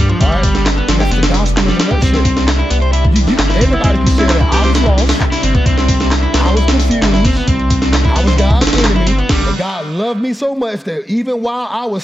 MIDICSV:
0, 0, Header, 1, 6, 480
1, 0, Start_track
1, 0, Tempo, 454545
1, 213, Time_signature, 4, 2, 24, 8
1, 10960, End_track
2, 0, Start_track
2, 0, Title_t, "Alto saxophone"
2, 0, Program_c, 0, 65
2, 3938, Note_on_c, 0, 64, 92
2, 4012, Note_off_c, 0, 64, 0
2, 4055, Note_on_c, 0, 64, 77
2, 4132, Note_off_c, 0, 64, 0
2, 4419, Note_on_c, 0, 64, 94
2, 4493, Note_off_c, 0, 64, 0
2, 4548, Note_on_c, 0, 64, 80
2, 4619, Note_off_c, 0, 64, 0
2, 4778, Note_on_c, 0, 67, 89
2, 4854, Note_off_c, 0, 67, 0
2, 4901, Note_on_c, 0, 67, 82
2, 4974, Note_off_c, 0, 67, 0
2, 10960, End_track
3, 0, Start_track
3, 0, Title_t, "Analog synth pad"
3, 0, Program_c, 1, 89
3, 0, Note_on_c, 1, 55, 86
3, 0, Note_on_c, 1, 59, 78
3, 0, Note_on_c, 1, 62, 97
3, 2091, Note_off_c, 1, 59, 0
3, 2092, Note_off_c, 1, 62, 0
3, 2128, Note_on_c, 1, 62, 81
3, 2129, Note_on_c, 1, 48, 87
3, 2132, Note_on_c, 1, 64, 99
3, 9769, Note_off_c, 1, 48, 0
3, 9769, Note_off_c, 1, 62, 0
3, 9770, Note_off_c, 1, 64, 0
3, 9773, Note_off_c, 1, 55, 0
3, 10960, End_track
4, 0, Start_track
4, 0, Title_t, "Overdriven electric guitar"
4, 0, Program_c, 2, 29
4, 96, Note_on_c, 2, 53, 78
4, 198, Note_off_c, 2, 53, 0
4, 218, Note_on_c, 2, 55, 86
4, 684, Note_off_c, 2, 55, 0
4, 817, Note_on_c, 2, 59, 78
4, 923, Note_off_c, 2, 59, 0
4, 937, Note_on_c, 2, 53, 101
4, 999, Note_off_c, 2, 53, 0
4, 1056, Note_on_c, 2, 67, 77
4, 1162, Note_off_c, 2, 67, 0
4, 1175, Note_on_c, 2, 59, 84
4, 1289, Note_off_c, 2, 59, 0
4, 1774, Note_on_c, 2, 55, 104
4, 1881, Note_off_c, 2, 55, 0
4, 1894, Note_on_c, 2, 55, 76
4, 1999, Note_off_c, 2, 55, 0
4, 2014, Note_on_c, 2, 67, 107
4, 2121, Note_off_c, 2, 67, 0
4, 2130, Note_on_c, 2, 60, 84
4, 2600, Note_off_c, 2, 60, 0
4, 2730, Note_on_c, 2, 64, 78
4, 2839, Note_off_c, 2, 64, 0
4, 2852, Note_on_c, 2, 59, 98
4, 2916, Note_off_c, 2, 59, 0
4, 2974, Note_on_c, 2, 72, 76
4, 3081, Note_off_c, 2, 72, 0
4, 3090, Note_on_c, 2, 64, 86
4, 3207, Note_off_c, 2, 64, 0
4, 3691, Note_on_c, 2, 64, 76
4, 3800, Note_off_c, 2, 64, 0
4, 3812, Note_on_c, 2, 60, 80
4, 3928, Note_off_c, 2, 60, 0
4, 3937, Note_on_c, 2, 59, 81
4, 4039, Note_off_c, 2, 59, 0
4, 4054, Note_on_c, 2, 60, 87
4, 4522, Note_off_c, 2, 60, 0
4, 4651, Note_on_c, 2, 64, 76
4, 4760, Note_off_c, 2, 64, 0
4, 4770, Note_on_c, 2, 59, 103
4, 4835, Note_off_c, 2, 59, 0
4, 4895, Note_on_c, 2, 72, 75
4, 5001, Note_off_c, 2, 72, 0
4, 5012, Note_on_c, 2, 64, 81
4, 5128, Note_off_c, 2, 64, 0
4, 5613, Note_on_c, 2, 64, 81
4, 5720, Note_off_c, 2, 64, 0
4, 5731, Note_on_c, 2, 60, 79
4, 5848, Note_off_c, 2, 60, 0
4, 5852, Note_on_c, 2, 59, 78
4, 5956, Note_off_c, 2, 59, 0
4, 5973, Note_on_c, 2, 60, 87
4, 6441, Note_off_c, 2, 60, 0
4, 6575, Note_on_c, 2, 64, 77
4, 6682, Note_off_c, 2, 64, 0
4, 6689, Note_on_c, 2, 59, 100
4, 6755, Note_off_c, 2, 59, 0
4, 6813, Note_on_c, 2, 72, 80
4, 6920, Note_off_c, 2, 72, 0
4, 6936, Note_on_c, 2, 64, 85
4, 7050, Note_off_c, 2, 64, 0
4, 7536, Note_on_c, 2, 64, 78
4, 7642, Note_off_c, 2, 64, 0
4, 7654, Note_on_c, 2, 60, 77
4, 7769, Note_off_c, 2, 60, 0
4, 7778, Note_on_c, 2, 59, 84
4, 7879, Note_off_c, 2, 59, 0
4, 7893, Note_on_c, 2, 60, 83
4, 8361, Note_off_c, 2, 60, 0
4, 8500, Note_on_c, 2, 64, 76
4, 8604, Note_off_c, 2, 64, 0
4, 8613, Note_on_c, 2, 59, 103
4, 8677, Note_off_c, 2, 59, 0
4, 8737, Note_on_c, 2, 72, 78
4, 8843, Note_off_c, 2, 72, 0
4, 8853, Note_on_c, 2, 64, 85
4, 8969, Note_off_c, 2, 64, 0
4, 9458, Note_on_c, 2, 64, 79
4, 9563, Note_off_c, 2, 64, 0
4, 9578, Note_on_c, 2, 60, 76
4, 9691, Note_off_c, 2, 60, 0
4, 9697, Note_on_c, 2, 59, 80
4, 9799, Note_off_c, 2, 59, 0
4, 9813, Note_on_c, 2, 55, 95
4, 10037, Note_off_c, 2, 55, 0
4, 10960, End_track
5, 0, Start_track
5, 0, Title_t, "Sub bass"
5, 0, Program_c, 3, 38
5, 0, Note_on_c, 3, 43, 103
5, 138, Note_off_c, 3, 43, 0
5, 217, Note_on_c, 3, 31, 96
5, 860, Note_off_c, 3, 31, 0
5, 930, Note_on_c, 3, 31, 99
5, 1164, Note_off_c, 3, 31, 0
5, 1170, Note_on_c, 3, 29, 105
5, 1817, Note_off_c, 3, 29, 0
5, 2134, Note_on_c, 3, 36, 102
5, 2779, Note_off_c, 3, 36, 0
5, 2856, Note_on_c, 3, 36, 102
5, 3450, Note_off_c, 3, 36, 0
5, 3456, Note_on_c, 3, 31, 44
5, 3550, Note_off_c, 3, 31, 0
5, 3573, Note_on_c, 3, 31, 100
5, 3978, Note_off_c, 3, 31, 0
5, 4055, Note_on_c, 3, 36, 100
5, 4699, Note_off_c, 3, 36, 0
5, 4773, Note_on_c, 3, 36, 101
5, 5418, Note_off_c, 3, 36, 0
5, 5734, Note_on_c, 3, 31, 102
5, 5880, Note_off_c, 3, 31, 0
5, 5975, Note_on_c, 3, 36, 99
5, 6619, Note_off_c, 3, 36, 0
5, 6694, Note_on_c, 3, 36, 101
5, 7288, Note_off_c, 3, 36, 0
5, 7295, Note_on_c, 3, 31, 45
5, 7390, Note_off_c, 3, 31, 0
5, 7409, Note_on_c, 3, 31, 104
5, 7816, Note_off_c, 3, 31, 0
5, 7894, Note_on_c, 3, 36, 101
5, 8538, Note_off_c, 3, 36, 0
5, 8615, Note_on_c, 3, 36, 105
5, 9090, Note_off_c, 3, 36, 0
5, 9097, Note_on_c, 3, 31, 105
5, 9169, Note_off_c, 3, 31, 0
5, 9220, Note_on_c, 3, 31, 87
5, 9741, Note_off_c, 3, 31, 0
5, 9814, Note_on_c, 3, 31, 96
5, 10037, Note_off_c, 3, 31, 0
5, 10960, End_track
6, 0, Start_track
6, 0, Title_t, "Drums"
6, 100, Note_on_c, 9, 42, 32
6, 205, Note_off_c, 9, 42, 0
6, 217, Note_on_c, 9, 36, 119
6, 218, Note_on_c, 9, 42, 42
6, 219, Note_off_c, 9, 42, 0
6, 219, Note_on_c, 9, 42, 93
6, 323, Note_off_c, 9, 36, 0
6, 324, Note_off_c, 9, 42, 0
6, 340, Note_on_c, 9, 42, 21
6, 446, Note_off_c, 9, 42, 0
6, 457, Note_on_c, 9, 36, 85
6, 458, Note_on_c, 9, 42, 64
6, 459, Note_on_c, 9, 46, 80
6, 563, Note_off_c, 9, 36, 0
6, 563, Note_off_c, 9, 42, 0
6, 564, Note_off_c, 9, 46, 0
6, 578, Note_on_c, 9, 38, 51
6, 579, Note_on_c, 9, 42, 33
6, 684, Note_off_c, 9, 38, 0
6, 685, Note_off_c, 9, 42, 0
6, 695, Note_on_c, 9, 38, 111
6, 695, Note_on_c, 9, 42, 82
6, 696, Note_off_c, 9, 42, 0
6, 696, Note_on_c, 9, 39, 112
6, 696, Note_on_c, 9, 42, 44
6, 801, Note_off_c, 9, 38, 0
6, 802, Note_off_c, 9, 39, 0
6, 802, Note_off_c, 9, 42, 0
6, 821, Note_on_c, 9, 42, 22
6, 926, Note_off_c, 9, 42, 0
6, 935, Note_on_c, 9, 38, 106
6, 935, Note_on_c, 9, 42, 82
6, 938, Note_on_c, 9, 46, 83
6, 1040, Note_off_c, 9, 38, 0
6, 1040, Note_off_c, 9, 42, 0
6, 1043, Note_off_c, 9, 46, 0
6, 1058, Note_on_c, 9, 42, 32
6, 1059, Note_on_c, 9, 38, 49
6, 1163, Note_off_c, 9, 42, 0
6, 1165, Note_off_c, 9, 38, 0
6, 1177, Note_on_c, 9, 42, 42
6, 1178, Note_off_c, 9, 42, 0
6, 1178, Note_on_c, 9, 42, 61
6, 1283, Note_off_c, 9, 42, 0
6, 1298, Note_on_c, 9, 38, 107
6, 1298, Note_on_c, 9, 42, 78
6, 1403, Note_off_c, 9, 38, 0
6, 1403, Note_off_c, 9, 42, 0
6, 1417, Note_on_c, 9, 38, 48
6, 1417, Note_on_c, 9, 46, 83
6, 1522, Note_off_c, 9, 38, 0
6, 1522, Note_off_c, 9, 46, 0
6, 1537, Note_on_c, 9, 42, 32
6, 1542, Note_off_c, 9, 42, 0
6, 1542, Note_on_c, 9, 42, 61
6, 1648, Note_off_c, 9, 42, 0
6, 1657, Note_on_c, 9, 39, 112
6, 1657, Note_on_c, 9, 42, 45
6, 1658, Note_off_c, 9, 42, 0
6, 1658, Note_on_c, 9, 38, 118
6, 1658, Note_on_c, 9, 42, 90
6, 1762, Note_off_c, 9, 39, 0
6, 1763, Note_off_c, 9, 38, 0
6, 1763, Note_off_c, 9, 42, 0
6, 1776, Note_on_c, 9, 42, 22
6, 1779, Note_on_c, 9, 38, 52
6, 1882, Note_off_c, 9, 42, 0
6, 1885, Note_off_c, 9, 38, 0
6, 1894, Note_on_c, 9, 46, 86
6, 1897, Note_on_c, 9, 38, 105
6, 1897, Note_on_c, 9, 42, 80
6, 2000, Note_off_c, 9, 46, 0
6, 2003, Note_off_c, 9, 38, 0
6, 2003, Note_off_c, 9, 42, 0
6, 2015, Note_on_c, 9, 42, 31
6, 2017, Note_on_c, 9, 36, 86
6, 2120, Note_off_c, 9, 42, 0
6, 2123, Note_off_c, 9, 36, 0
6, 2133, Note_on_c, 9, 42, 42
6, 2135, Note_on_c, 9, 36, 114
6, 2136, Note_off_c, 9, 42, 0
6, 2136, Note_on_c, 9, 42, 96
6, 2241, Note_off_c, 9, 36, 0
6, 2242, Note_off_c, 9, 42, 0
6, 2255, Note_on_c, 9, 42, 21
6, 2259, Note_on_c, 9, 38, 56
6, 2361, Note_off_c, 9, 42, 0
6, 2364, Note_off_c, 9, 38, 0
6, 2376, Note_on_c, 9, 36, 94
6, 2376, Note_on_c, 9, 46, 82
6, 2379, Note_on_c, 9, 42, 69
6, 2481, Note_off_c, 9, 36, 0
6, 2482, Note_off_c, 9, 46, 0
6, 2484, Note_off_c, 9, 42, 0
6, 2498, Note_on_c, 9, 42, 32
6, 2500, Note_on_c, 9, 38, 58
6, 2604, Note_off_c, 9, 42, 0
6, 2606, Note_off_c, 9, 38, 0
6, 2616, Note_on_c, 9, 39, 110
6, 2616, Note_on_c, 9, 42, 43
6, 2617, Note_off_c, 9, 42, 0
6, 2617, Note_on_c, 9, 38, 122
6, 2617, Note_on_c, 9, 42, 94
6, 2721, Note_off_c, 9, 39, 0
6, 2723, Note_off_c, 9, 38, 0
6, 2723, Note_off_c, 9, 42, 0
6, 2740, Note_on_c, 9, 42, 21
6, 2846, Note_off_c, 9, 42, 0
6, 2855, Note_on_c, 9, 46, 83
6, 2859, Note_on_c, 9, 42, 70
6, 2961, Note_off_c, 9, 46, 0
6, 2964, Note_off_c, 9, 42, 0
6, 2979, Note_on_c, 9, 42, 31
6, 3084, Note_off_c, 9, 42, 0
6, 3096, Note_on_c, 9, 42, 42
6, 3099, Note_off_c, 9, 42, 0
6, 3099, Note_on_c, 9, 42, 88
6, 3205, Note_off_c, 9, 42, 0
6, 3217, Note_on_c, 9, 36, 101
6, 3217, Note_on_c, 9, 42, 22
6, 3323, Note_off_c, 9, 36, 0
6, 3323, Note_off_c, 9, 42, 0
6, 3334, Note_on_c, 9, 46, 83
6, 3337, Note_on_c, 9, 42, 67
6, 3440, Note_off_c, 9, 46, 0
6, 3443, Note_off_c, 9, 42, 0
6, 3453, Note_on_c, 9, 42, 30
6, 3460, Note_on_c, 9, 38, 46
6, 3559, Note_off_c, 9, 42, 0
6, 3566, Note_off_c, 9, 38, 0
6, 3575, Note_on_c, 9, 39, 113
6, 3575, Note_on_c, 9, 42, 43
6, 3577, Note_off_c, 9, 42, 0
6, 3577, Note_on_c, 9, 38, 122
6, 3577, Note_on_c, 9, 42, 90
6, 3680, Note_off_c, 9, 39, 0
6, 3682, Note_off_c, 9, 38, 0
6, 3682, Note_off_c, 9, 42, 0
6, 3694, Note_on_c, 9, 42, 20
6, 3697, Note_on_c, 9, 38, 54
6, 3800, Note_off_c, 9, 42, 0
6, 3803, Note_off_c, 9, 38, 0
6, 3814, Note_on_c, 9, 36, 99
6, 3815, Note_on_c, 9, 42, 71
6, 3815, Note_on_c, 9, 46, 85
6, 3920, Note_off_c, 9, 36, 0
6, 3920, Note_off_c, 9, 42, 0
6, 3921, Note_off_c, 9, 46, 0
6, 3936, Note_on_c, 9, 42, 30
6, 4042, Note_off_c, 9, 42, 0
6, 4054, Note_on_c, 9, 36, 118
6, 4054, Note_on_c, 9, 42, 92
6, 4055, Note_off_c, 9, 42, 0
6, 4055, Note_on_c, 9, 42, 43
6, 4159, Note_off_c, 9, 36, 0
6, 4160, Note_off_c, 9, 42, 0
6, 4176, Note_on_c, 9, 42, 21
6, 4282, Note_off_c, 9, 42, 0
6, 4293, Note_on_c, 9, 36, 100
6, 4293, Note_on_c, 9, 42, 69
6, 4294, Note_on_c, 9, 46, 87
6, 4398, Note_off_c, 9, 42, 0
6, 4399, Note_off_c, 9, 36, 0
6, 4400, Note_off_c, 9, 46, 0
6, 4414, Note_on_c, 9, 42, 32
6, 4416, Note_on_c, 9, 38, 58
6, 4519, Note_off_c, 9, 42, 0
6, 4521, Note_off_c, 9, 38, 0
6, 4530, Note_on_c, 9, 39, 105
6, 4530, Note_on_c, 9, 42, 43
6, 4532, Note_off_c, 9, 42, 0
6, 4532, Note_on_c, 9, 38, 119
6, 4532, Note_on_c, 9, 42, 95
6, 4635, Note_off_c, 9, 39, 0
6, 4638, Note_off_c, 9, 38, 0
6, 4638, Note_off_c, 9, 42, 0
6, 4652, Note_on_c, 9, 42, 21
6, 4655, Note_on_c, 9, 36, 96
6, 4757, Note_off_c, 9, 42, 0
6, 4760, Note_off_c, 9, 36, 0
6, 4772, Note_on_c, 9, 46, 86
6, 4774, Note_off_c, 9, 46, 0
6, 4774, Note_on_c, 9, 38, 41
6, 4774, Note_on_c, 9, 46, 82
6, 4879, Note_off_c, 9, 38, 0
6, 4879, Note_off_c, 9, 46, 0
6, 4896, Note_on_c, 9, 42, 31
6, 4897, Note_on_c, 9, 38, 57
6, 5001, Note_off_c, 9, 42, 0
6, 5002, Note_off_c, 9, 38, 0
6, 5014, Note_on_c, 9, 42, 42
6, 5016, Note_off_c, 9, 42, 0
6, 5016, Note_on_c, 9, 38, 108
6, 5016, Note_on_c, 9, 42, 82
6, 5122, Note_off_c, 9, 38, 0
6, 5122, Note_off_c, 9, 42, 0
6, 5135, Note_on_c, 9, 36, 87
6, 5139, Note_on_c, 9, 42, 21
6, 5241, Note_off_c, 9, 36, 0
6, 5244, Note_off_c, 9, 42, 0
6, 5256, Note_on_c, 9, 38, 36
6, 5256, Note_on_c, 9, 46, 72
6, 5258, Note_off_c, 9, 46, 0
6, 5258, Note_on_c, 9, 46, 85
6, 5361, Note_off_c, 9, 38, 0
6, 5363, Note_off_c, 9, 46, 0
6, 5376, Note_on_c, 9, 38, 108
6, 5376, Note_on_c, 9, 42, 82
6, 5379, Note_off_c, 9, 42, 0
6, 5379, Note_on_c, 9, 42, 30
6, 5481, Note_off_c, 9, 38, 0
6, 5485, Note_off_c, 9, 42, 0
6, 5495, Note_on_c, 9, 36, 87
6, 5497, Note_on_c, 9, 39, 106
6, 5497, Note_on_c, 9, 42, 43
6, 5600, Note_off_c, 9, 36, 0
6, 5602, Note_off_c, 9, 39, 0
6, 5602, Note_off_c, 9, 42, 0
6, 5620, Note_on_c, 9, 38, 37
6, 5620, Note_on_c, 9, 46, 74
6, 5622, Note_on_c, 9, 42, 20
6, 5725, Note_off_c, 9, 38, 0
6, 5725, Note_off_c, 9, 46, 0
6, 5727, Note_off_c, 9, 42, 0
6, 5736, Note_on_c, 9, 46, 86
6, 5739, Note_on_c, 9, 42, 69
6, 5841, Note_off_c, 9, 46, 0
6, 5844, Note_off_c, 9, 42, 0
6, 5858, Note_on_c, 9, 36, 100
6, 5858, Note_on_c, 9, 42, 31
6, 5963, Note_off_c, 9, 36, 0
6, 5964, Note_off_c, 9, 42, 0
6, 5975, Note_on_c, 9, 36, 116
6, 5977, Note_on_c, 9, 42, 43
6, 5978, Note_off_c, 9, 42, 0
6, 5978, Note_on_c, 9, 42, 95
6, 6081, Note_off_c, 9, 36, 0
6, 6083, Note_off_c, 9, 42, 0
6, 6099, Note_on_c, 9, 38, 56
6, 6099, Note_on_c, 9, 42, 21
6, 6205, Note_off_c, 9, 38, 0
6, 6205, Note_off_c, 9, 42, 0
6, 6214, Note_on_c, 9, 46, 87
6, 6216, Note_on_c, 9, 36, 97
6, 6219, Note_on_c, 9, 42, 67
6, 6320, Note_off_c, 9, 46, 0
6, 6321, Note_off_c, 9, 36, 0
6, 6325, Note_off_c, 9, 42, 0
6, 6336, Note_on_c, 9, 42, 33
6, 6342, Note_on_c, 9, 38, 58
6, 6442, Note_off_c, 9, 42, 0
6, 6448, Note_off_c, 9, 38, 0
6, 6454, Note_on_c, 9, 39, 107
6, 6454, Note_on_c, 9, 42, 44
6, 6460, Note_off_c, 9, 42, 0
6, 6460, Note_on_c, 9, 38, 124
6, 6460, Note_on_c, 9, 42, 90
6, 6560, Note_off_c, 9, 39, 0
6, 6566, Note_off_c, 9, 38, 0
6, 6566, Note_off_c, 9, 42, 0
6, 6577, Note_on_c, 9, 42, 21
6, 6683, Note_off_c, 9, 42, 0
6, 6694, Note_on_c, 9, 46, 90
6, 6697, Note_on_c, 9, 38, 108
6, 6697, Note_on_c, 9, 42, 82
6, 6799, Note_off_c, 9, 46, 0
6, 6802, Note_off_c, 9, 38, 0
6, 6802, Note_off_c, 9, 42, 0
6, 6818, Note_on_c, 9, 42, 32
6, 6819, Note_on_c, 9, 38, 49
6, 6924, Note_off_c, 9, 42, 0
6, 6925, Note_off_c, 9, 38, 0
6, 6935, Note_on_c, 9, 42, 63
6, 6938, Note_off_c, 9, 42, 0
6, 6938, Note_on_c, 9, 42, 42
6, 7043, Note_off_c, 9, 42, 0
6, 7056, Note_on_c, 9, 38, 109
6, 7056, Note_on_c, 9, 42, 22
6, 7162, Note_off_c, 9, 38, 0
6, 7162, Note_off_c, 9, 42, 0
6, 7175, Note_on_c, 9, 38, 46
6, 7176, Note_on_c, 9, 46, 90
6, 7281, Note_off_c, 9, 38, 0
6, 7282, Note_off_c, 9, 46, 0
6, 7297, Note_on_c, 9, 42, 64
6, 7301, Note_off_c, 9, 42, 0
6, 7301, Note_on_c, 9, 42, 31
6, 7406, Note_off_c, 9, 42, 0
6, 7415, Note_on_c, 9, 38, 123
6, 7415, Note_on_c, 9, 42, 91
6, 7417, Note_off_c, 9, 42, 0
6, 7417, Note_on_c, 9, 39, 105
6, 7417, Note_on_c, 9, 42, 45
6, 7521, Note_off_c, 9, 38, 0
6, 7522, Note_off_c, 9, 39, 0
6, 7522, Note_off_c, 9, 42, 0
6, 7537, Note_on_c, 9, 38, 55
6, 7541, Note_on_c, 9, 42, 21
6, 7643, Note_off_c, 9, 38, 0
6, 7646, Note_off_c, 9, 42, 0
6, 7652, Note_on_c, 9, 42, 70
6, 7655, Note_on_c, 9, 36, 96
6, 7658, Note_on_c, 9, 46, 90
6, 7758, Note_off_c, 9, 42, 0
6, 7760, Note_off_c, 9, 36, 0
6, 7764, Note_off_c, 9, 46, 0
6, 7780, Note_on_c, 9, 42, 32
6, 7886, Note_off_c, 9, 42, 0
6, 7894, Note_on_c, 9, 42, 93
6, 7895, Note_on_c, 9, 36, 116
6, 7897, Note_off_c, 9, 42, 0
6, 7897, Note_on_c, 9, 42, 44
6, 8001, Note_off_c, 9, 36, 0
6, 8003, Note_off_c, 9, 42, 0
6, 8021, Note_on_c, 9, 42, 22
6, 8126, Note_off_c, 9, 42, 0
6, 8135, Note_on_c, 9, 42, 70
6, 8136, Note_on_c, 9, 36, 96
6, 8138, Note_on_c, 9, 46, 88
6, 8241, Note_off_c, 9, 36, 0
6, 8241, Note_off_c, 9, 42, 0
6, 8244, Note_off_c, 9, 46, 0
6, 8256, Note_on_c, 9, 38, 62
6, 8258, Note_on_c, 9, 42, 34
6, 8362, Note_off_c, 9, 38, 0
6, 8363, Note_off_c, 9, 42, 0
6, 8375, Note_on_c, 9, 38, 123
6, 8375, Note_on_c, 9, 42, 89
6, 8379, Note_off_c, 9, 42, 0
6, 8379, Note_on_c, 9, 39, 105
6, 8379, Note_on_c, 9, 42, 44
6, 8481, Note_off_c, 9, 38, 0
6, 8485, Note_off_c, 9, 39, 0
6, 8485, Note_off_c, 9, 42, 0
6, 8497, Note_on_c, 9, 36, 97
6, 8498, Note_on_c, 9, 42, 23
6, 8603, Note_off_c, 9, 36, 0
6, 8603, Note_off_c, 9, 42, 0
6, 8614, Note_on_c, 9, 46, 93
6, 8616, Note_off_c, 9, 46, 0
6, 8616, Note_on_c, 9, 46, 81
6, 8721, Note_off_c, 9, 46, 0
6, 8737, Note_on_c, 9, 38, 60
6, 8738, Note_on_c, 9, 42, 34
6, 8843, Note_off_c, 9, 38, 0
6, 8844, Note_off_c, 9, 42, 0
6, 8853, Note_on_c, 9, 42, 92
6, 8858, Note_off_c, 9, 42, 0
6, 8858, Note_on_c, 9, 42, 44
6, 8963, Note_off_c, 9, 42, 0
6, 8977, Note_on_c, 9, 36, 99
6, 8982, Note_on_c, 9, 42, 22
6, 9082, Note_off_c, 9, 36, 0
6, 9088, Note_off_c, 9, 42, 0
6, 9096, Note_on_c, 9, 38, 92
6, 9096, Note_on_c, 9, 42, 70
6, 9099, Note_on_c, 9, 46, 91
6, 9157, Note_off_c, 9, 38, 0
6, 9157, Note_off_c, 9, 42, 0
6, 9157, Note_on_c, 9, 38, 93
6, 9157, Note_on_c, 9, 42, 66
6, 9205, Note_off_c, 9, 46, 0
6, 9218, Note_off_c, 9, 38, 0
6, 9218, Note_off_c, 9, 42, 0
6, 9218, Note_on_c, 9, 38, 90
6, 9218, Note_on_c, 9, 42, 70
6, 9220, Note_off_c, 9, 42, 0
6, 9220, Note_on_c, 9, 42, 32
6, 9275, Note_off_c, 9, 38, 0
6, 9275, Note_off_c, 9, 42, 0
6, 9275, Note_on_c, 9, 38, 94
6, 9275, Note_on_c, 9, 42, 70
6, 9335, Note_off_c, 9, 38, 0
6, 9335, Note_off_c, 9, 42, 0
6, 9335, Note_on_c, 9, 38, 105
6, 9335, Note_on_c, 9, 42, 83
6, 9339, Note_off_c, 9, 42, 0
6, 9339, Note_on_c, 9, 39, 107
6, 9339, Note_on_c, 9, 42, 45
6, 9441, Note_off_c, 9, 38, 0
6, 9445, Note_off_c, 9, 39, 0
6, 9445, Note_off_c, 9, 42, 0
6, 9460, Note_on_c, 9, 42, 21
6, 9566, Note_off_c, 9, 42, 0
6, 9574, Note_on_c, 9, 42, 64
6, 9576, Note_on_c, 9, 46, 92
6, 9680, Note_off_c, 9, 42, 0
6, 9681, Note_off_c, 9, 46, 0
6, 9700, Note_on_c, 9, 42, 32
6, 9806, Note_off_c, 9, 42, 0
6, 9814, Note_on_c, 9, 38, 115
6, 9814, Note_on_c, 9, 49, 91
6, 9815, Note_on_c, 9, 36, 114
6, 9919, Note_off_c, 9, 38, 0
6, 9919, Note_off_c, 9, 49, 0
6, 9921, Note_off_c, 9, 36, 0
6, 10960, End_track
0, 0, End_of_file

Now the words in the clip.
All right? That's the gospel in a nutshell. You, you, everybody can share that. I was lost. I was confused. I was God's enemy, but God loved me so much that even while I was